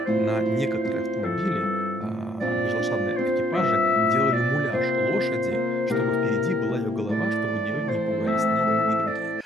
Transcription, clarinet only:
\new Staff \with { instrumentName = "Clarinet" } { \time 6/8 \key f \major \tempo 4. = 51 c''4 c''8 a'4 r8 | d''4 c''8 e''4 d''8 | c''4 c''8 bes'4 r8 | d''4 c''8 e''4 d''8 | }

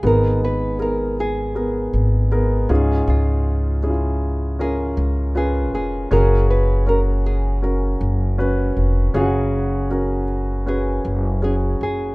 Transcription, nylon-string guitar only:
\new Staff \with { instrumentName = "Nylon-string guitar" } { \time 4/4 \key fis \major \tempo 4 = 79 ais'8 b'8 ais'8 gis'2~ gis'8 | eis'2 gis'4 gis'8 gis'8 | ais'8 b'8 ais'8 gis'2~ gis'8 | fis'2 gis'4 gis'8 gis'8 | }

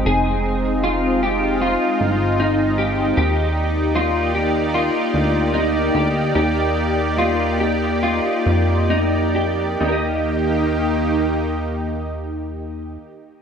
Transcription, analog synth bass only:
\new Staff \with { instrumentName = "Analog synth bass" } { \clef bass \time 4/4 \key ees \major \tempo 4 = 73 f,,2~ f,,16 r16 g,,4. | ees,2~ ees,16 r16 d,4 d,8 | ees,2~ ees,16 r16 f,4. | ees,1 | }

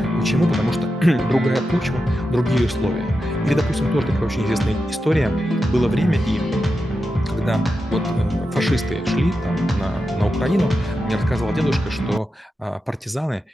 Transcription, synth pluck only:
\new Staff \with { instrumentName = "Synth pluck" } { \time 4/4 \key a \minor \tempo 4 = 118 <a f' c''>8 r16 <a f' c''>16 r16 <a f' c''>8. r16 <a f' c''>16 r16 <a f' c''>16 r16 <a f' c''>8 r16 | <a g' c''>8 r16 <a g' d''>16 r16 <a g' c''>8. r16 <a g' c''>16 r16 <a g' d''>16 r16 <a g' b'>8 r16 | <g d' c''>8 r16 <g d' c''>16 r16 <g d' c''>8. <gis e' b'>16 <gis e' b'>16 r16 <gis e' b'>16 r16 <gis e' b'>8 r16 | <a g' c''>16 r16 <a g' c''>16 <a g' c''>4~ <a g' c''>16 r4. <a f' c''>8~ |
<a f' c''>8 r16 <a f' b'>8. r16 <a f' c''>4~ <a f' c''>16 r4 | <a g' c''>16 r16 <a g' c''>16 <a g' a'>4~ <a g' a'>16 r2 | }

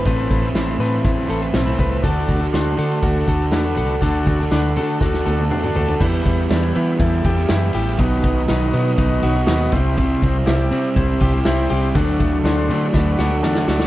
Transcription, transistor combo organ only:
\new Staff \with { instrumentName = "Transistor combo organ" } { \time 4/4 \key d \mixolydian \tempo 4 = 121 <c' a' b'>4 <c' a' b'>8 <c' a' b'>8 <c' a' b'>4 <c' a' b'>4 | <d' fis' a'>4 <d' fis' c''>8 <d' fis' c''>8 <d' fis' a'>4 <d' fis' b'>4 | <d' fis' a'>4 <d' fis' b'>8 <d' fis' a'>8 <d' fis' a'>4 <d' fis' a'>4 | <e' g' b'>4 <e' g' b'>4 <e' g' a'>4 <e' g' b'>4 |
<dis' fis' b'>4 <dis' fis' b'>4 <dis' fis' b'>4 <dis' fis' b'>8 <e' g' c''>8~ | <e' g' c''>4 <e' g' d''>4 <e' g' c''>4 <e' g' c''>4 | <d' fis' a'>4 <d' fis' c''>4 <d' fis' b'>4 <d' fis' a'>4 | }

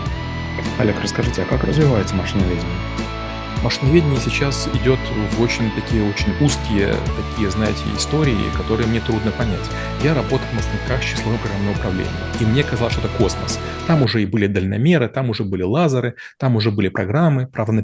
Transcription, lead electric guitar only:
\new Staff \with { instrumentName = "Lead electric guitar" } { \time 4/4 \key a \major \tempo 4 = 103 b''4 a''8 gis''8 a''4 e''8 e''8 | cis'''4 e''8 e''8 cis'''4 e''8 e''8 | b''4 r8 a''4. r4 | d''2 d''4 fis''4 |
e''4 e''8 gis''4. a''4 | fis''4 fis''4 e''4 e''4 | }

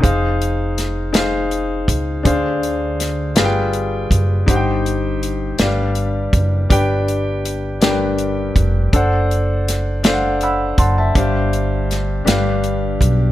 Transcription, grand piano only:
<<
  \new Staff \with { instrumentName = "Grand piano" } { \time 6/8 \key g \phrygian \tempo 4. = 54 << { <bes'' ees'''>16 r2 r8. | r2. | r2. | r2. |
r2 <fis'' b'' e'''>8 <fis'' a'' c'''>16 <e'' a''>16~ | <e'' a''>16 r2 r8. | } \\ { <ees' aes' c'' f''>4 r8 <ees' aes' c'' f''>4 r8 | <d' aes' c'' f''>4 r8 <f' aes' b' f'' g''>4 r8 | <ees' g' c'' fis'' g''>4 r8 <d' g' b' f''>4 r8 | <d' g' b' g''>4 r8 <d' g' bes' b' g''>4 r8 |
<d' a' c'' fis''>4 r8 <d' a' c'' f'' fis''>4 r8 | <d' g' c'' f''>4 r8 <d' g' b' f''>4 r8 | } >> }
  \new Staff \with { instrumentName = "Grand piano" } { \clef bass \time 6/8 \key g \phrygian r2. | d4. g4. | g,4. g4. | r4. g,4. |
r2. | g,4. g,4. | }
>>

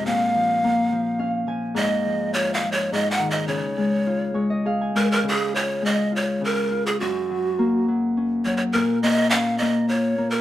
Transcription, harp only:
<<
  \new Staff \with { instrumentName = "Harp" } { \time 3/4 \key des \major \tempo 4 = 104 r2 f''8 aes''8 | r2. | r4. des''16 ees''16 f''16 aes''8. | r2. |
r2. | r2. | }
  \new Staff \with { instrumentName = "Harp" } { \clef bass \time 3/4 \key des \major bes,8 f8 bes8 f8 des'8 f8 | aes,8 f8 f'8 f8 aes,8 ees8 | des8 aes8 f'8 aes8 aes'8 aes8 | des8 f'8 aes8 f'8 des8 f'8 |
ges,8 ges8 bes8 ges8 des'8 ges8 | bes,8 bes8 des'8 bes8 f'8 bes8 | }
>>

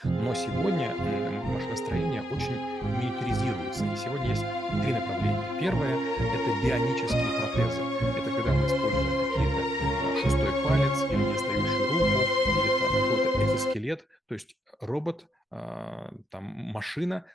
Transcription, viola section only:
\new Staff \with { instrumentName = "Viola section" } { \time 3/4 \key f \minor \tempo 4 = 66 <c' aes'>8 <c' aes'>8 <c' aes'>8 <c' aes'>8 <c' aes'>8 <c' aes'>8 | <c' f'>8 <c' f'>8 <c' f'>8 <c' f'>8 <c' f'>8 <c' f'>8 | <des' f'>8 <des' f'>8 <des' f'>8 <des' f'>8 <des' f'>8 <des' f'>8 | <des' f'>8 <des' f'>8 <des' f'>8 <des' f'>8 <des' f'>8 <des' f'>8 |
<c' f'>8 <c' f'>8 <c' f'>8 <c' f'>8 <c' f'>8 <c' f'>8 | }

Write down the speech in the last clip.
Но сегодня машиностроение очень миниатюризируется, и сегодня есть три направления. Первое– это бионические протезы. Это когда мы используем какие-то а, шестой палец или недостающую руку, или там какой-то экзоскелет, то есть робот там машина